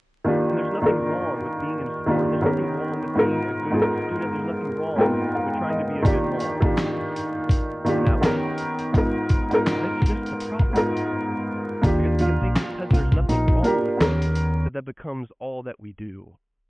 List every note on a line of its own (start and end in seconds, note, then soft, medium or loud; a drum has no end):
0.24 0.62 D#3 medium
0.24 0.62 A#3 medium
0.24 0.63 D4 medium
0.24 0.64 F4 medium
0.29 0.64 G4 medium
0.81 1.65 D#3 medium
0.81 1.66 A#3 medium
0.81 1.66 D4 medium
0.81 1.67 F4 medium
0.86 1.68 A#4 medium
2.06 2.40 D#3 medium
2.06 2.44 A#3 medium
2.06 2.44 D4 medium
2.06 2.45 F4 medium
2.11 2.43 G4 medium
2.41 3.02 D#3 medium
2.41 3.03 B3 medium
2.41 3.03 C#4 medium
2.41 3.04 G4 medium
2.46 3.05 A#4 medium
3.14 3.51 G#2 medium
3.14 3.52 B3 medium
3.14 3.52 D#4 medium
3.14 3.53 F4 medium
3.19 3.54 A#4 medium
3.71 4.55 G#2 medium
3.71 4.55 B3 medium
3.71 4.56 D#4 medium
3.71 4.56 F4 medium
3.75 3.79 G#4 medium
3.82 4.60 A#4 medium
4.96 5.69 G#2 medium
4.96 5.04 A#3 medium
4.96 5.70 D#4 medium
4.96 5.71 F4 medium
4.96 5.31 G5 medium
5.01 5.73 B3 medium
5.01 5.71 A#4 medium
5.35 5.67 F5 medium
5.70 6.03 D#5 medium
6.02 6.40 D#3 medium
6.02 6.40 A#3 medium
6.02 6.41 D4 medium
6.02 6.42 F4 medium
6.02 kick medium
6.02 closed hi-hat medium
6.07 6.42 G4 medium
6.40 closed hi-hat medium
6.60 7.44 D#3 medium
6.60 7.44 A#3 medium
6.60 7.45 D4 medium
6.60 7.46 F4 medium
6.60 kick medium
6.65 7.46 G4 medium
6.78 snare loud
6.78 clap medium
6.78 closed hi-hat medium
7.16 closed hi-hat medium
7.49 kick medium
7.49 closed hi-hat medium
7.84 8.19 D#3 medium
7.84 8.22 A#3 medium
7.84 8.22 D4 medium
7.84 8.23 F4 medium
7.84 closed hi-hat medium
7.89 8.23 G4 medium
8.07 kick medium
8.21 8.81 D#3 medium
8.21 8.82 B3 medium
8.21 8.82 C#4 medium
8.21 8.83 G4 medium
8.21 snare loud
8.21 clap medium
8.21 closed hi-hat medium
8.25 8.84 A#4 medium
8.58 closed hi-hat medium
8.79 closed hi-hat soft
8.92 9.30 G#2 medium
8.92 9.30 B3 medium
8.92 9.31 D#4 medium
8.92 9.31 F4 medium
8.92 kick loud
8.92 closed hi-hat medium
8.97 9.32 A#4 medium
9.29 kick medium
9.29 closed hi-hat medium
9.50 10.33 G#2 medium
9.50 10.34 B3 medium
9.50 10.35 D#4 medium
9.50 10.35 F4 medium
9.50 closed hi-hat soft
9.54 10.36 A#4 medium
9.67 snare loud
9.67 clap medium
9.67 closed hi-hat medium
10.02 kick medium
10.06 closed hi-hat medium
10.26 closed hi-hat soft
10.40 closed hi-hat medium
10.59 kick medium
10.73 11.46 G#2 medium
10.73 11.47 B3 medium
10.73 11.48 D#4 medium
10.73 11.48 F4 medium
10.73 closed hi-hat medium
10.77 11.49 A#4 medium
10.97 closed hi-hat soft
11.82 12.37 D#2 medium
11.82 12.81 A#3 medium
11.82 12.82 D4 medium
11.82 12.82 F4 medium
11.82 kick loud
11.82 closed hi-hat medium
11.86 12.83 G4 loud
12.19 12.88 F4 medium
12.19 closed hi-hat medium
12.41 12.55 A#1 medium
12.56 snare loud
12.56 clap medium
12.56 closed hi-hat medium
12.91 13.25 C2 medium
12.91 13.25 F4 medium
12.91 kick medium
12.91 closed hi-hat medium
13.12 kick medium
13.28 13.62 A#1 medium
13.28 13.61 D#4 medium
13.28 closed hi-hat medium
13.48 kick medium
13.63 13.99 A#3 medium
13.63 14.00 D4 medium
13.63 14.01 F4 medium
13.63 14.18 A#4 medium
13.63 closed hi-hat medium
13.67 13.99 G4 medium
13.97 14.70 D#2 medium
13.97 14.59 B3 medium
13.97 14.60 C#4 medium
13.97 14.60 G4 medium
13.97 snare loud
13.97 clap medium
14.02 14.61 A#4 medium
14.02 closed hi-hat medium
14.22 closed hi-hat soft
14.35 closed hi-hat medium